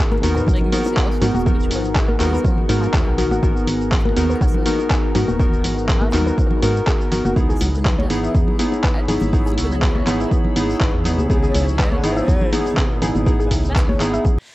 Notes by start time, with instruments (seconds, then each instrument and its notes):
Already playing: fm bass G#1, synth keys B3 D#4 F#4 A#4, ambient pad B3 G#4 F#5 A#5
0.12 synth pluck A#4, high conga
0.23 fm bass D#2, synth keys B3 D#4 F#4 A#4, open hi-hat, shaker
0.36 synth pluck B4, shaker
0.46 fm bass B1, kick, low conga, shaker
0.61 low conga
0.72 synth keys B3 D#4 F#4 A#4, open hi-hat, high conga, shaker
0.86 high bongo, shaker
0.97 synth pluck G#4, kick, clap, shaker
1.21 fm bass G#2, synth keys B3 D#4 F#4 A#4, synth pluck F#4, open hi-hat, low conga, shaker
1.35 fm bass D#1, synth pluck F#4, high bongo, high conga, shaker
1.46 synth keys B3 D#4 F#4 A#4, synth pluck F#4, kick, shaker
1.60 shaker
1.70 fm bass G#1, open hi-hat, high bongo, shaker
1.84 shaker
1.95 synth pluck G#4, kick, clap, shaker
2.08 synth pluck A#4, high conga
2.20 fm bass D#2, synth keys B3 D#4 F#4 A#4, clap, open hi-hat, shaker
2.33 synth pluck B4, high bongo, shaker
2.44 kick, low conga, shaker
2.58 low conga
2.69 fm bass G#2, synth keys B3 D#4 F#4 A#4, open hi-hat, high conga, shaker
2.83 shaker
2.94 fm bass D#2, synth pluck G#4, kick, clap, shaker
3.07 fm bass B1
3.18 synth keys B3 D#4 F#4 A#4, synth pluck F#4, open hi-hat, low conga, shaker
3.31 fm bass G#1, synth pluck F#4, high conga, shaker
3.43 fm bass G#1, synth keys B3 D#4 F#4 A#4, synth pluck F#4, kick, shaker
3.56 shaker
3.67 fm bass G#1, open hi-hat, high bongo, shaker
3.81 shaker
3.92 synth pluck G#4, kick, clap, shaker
4.05 synth pluck A#4, high conga
4.17 fm bass D#2, synth keys B3 D#4 F#4 A#4, open hi-hat, shaker
4.30 synth pluck B4, shaker
4.41 fm bass B1, kick, low conga, shaker
4.54 low conga
4.66 synth keys B3 D#4 F#4 A#4, open hi-hat, high conga, shaker
4.79 high bongo, shaker
4.90 synth pluck G#4, kick, clap, shaker
5.15 fm bass G#2, synth keys B3 D#4 F#4 A#4, synth pluck F#4, open hi-hat, low conga, shaker
5.28 fm bass D#1, synth pluck F#4, high bongo, high conga, shaker
5.39 synth keys B3 D#4 F#4 A#4, synth pluck F#4, kick, shaker
5.53 shaker
5.64 fm bass G#1, open hi-hat, high bongo, shaker
5.78 shaker
5.89 synth pluck G#4, kick, clap, shaker
6.01 synth pluck A#4, high conga
6.13 fm bass D#2, synth keys B3 D#4 F#4 A#4, clap, open hi-hat, shaker
6.26 synth pluck B4, high bongo, shaker
6.38 kick, low conga, shaker
6.51 low conga
6.62 fm bass G#2, synth keys B3 D#4 F#4 A#4, open hi-hat, high conga, shaker
6.76 shaker
6.87 synth pluck G#4, kick, clap, shaker
7.01 shaker
7.12 fm bass G#1, synth keys B3 D#4 F#4 A#4, synth pluck F#4, open hi-hat, low conga, shaker
7.25 fm bass F#1, synth pluck F#4, high conga, shaker
7.36 fm bass C#2, synth keys B3 D#4 E4 G#4, synth pluck G#4, ambient pad G#4 C#5 B5 E6, kick, shaker
7.49 synth pluck G#4, shaker
7.61 fm bass C#2, open hi-hat, high bongo, shaker
7.74 shaker
7.85 synth pluck B4, kick, clap, shaker
7.99 synth pluck C#5, high conga
8.10 fm bass G#1, synth keys B3 D#4 E4 G#4, open hi-hat, shaker
8.23 synth pluck E5, shaker
8.35 fm bass E2, kick, low conga, shaker
8.48 low conga
8.59 synth keys B3 D#4 E4 G#4, open hi-hat, high conga, shaker
8.72 high bongo, shaker
8.84 synth pluck B4, kick, clap, shaker
9.08 fm bass G#1, synth keys B3 D#4 E4 G#4, synth pluck G#4, open hi-hat, low conga, shaker
9.21 fm bass G#1, high bongo, high conga, shaker
9.33 synth keys B3 D#4 E4 G#4, synth pluck G#4, kick, shaker
9.46 synth pluck G#4, shaker
9.58 fm bass C#2, open hi-hat, high bongo, shaker
9.71 shaker
9.82 synth pluck B4, kick, clap, shaker
9.95 synth pluck C#5, high conga
10.07 fm bass G#1, synth keys B3 D#4 E4 G#4, clap, open hi-hat, shaker
10.20 synth pluck E5, high bongo, shaker
10.31 kick, low conga, shaker
10.45 low conga
10.56 fm bass G#1, synth keys B3 D#4 E4 G#4, open hi-hat, high conga, shaker
10.70 shaker
10.81 fm bass G#1, synth pluck B4, kick, clap, shaker
10.94 fm bass E2
11.04 synth keys B3 D#4 E4 G#4, synth pluck G#4, open hi-hat, low conga, shaker
11.18 fm bass C#2, high conga, shaker
11.30 fm bass C#2, synth keys B3 D#4 E4 G#4, synth pluck G#4, kick, shaker
11.43 synth pluck G#4, shaker
11.54 fm bass C#2, open hi-hat, high bongo, shaker
11.68 shaker
11.79 synth pluck B4, kick, clap, shaker
11.92 synth pluck C#5, high conga
12.03 fm bass G#1, synth keys B3 D#4 E4 G#4, open hi-hat, shaker
12.17 synth pluck E5, shaker
12.28 fm bass E2, kick, low conga, shaker
12.41 low conga
12.52 synth keys B3 D#4 E4 G#4, open hi-hat, high conga, shaker
12.66 high bongo, shaker
12.77 synth pluck B4, kick, clap, shaker
13.02 fm bass G#1, synth keys B3 D#4 E4 G#4, synth pluck G#4, open hi-hat, low conga, shaker
13.15 fm bass G#1, high bongo, high conga, shaker
13.26 synth keys B3 D#4 E4 G#4, synth pluck G#4, kick, shaker
13.40 synth pluck G#4, shaker
13.51 fm bass C#2, kick, open hi-hat, high bongo, shaker
13.65 shaker
13.76 synth pluck B4, kick, clap, shaker
13.89 synth pluck C#5, high conga
14.00 fm bass G#1, synth keys B3 D#4 E4 G#4, clap, open hi-hat, shaker
14.13 synth pluck E5, high bongo, shaker
14.24 kick, low conga, shaker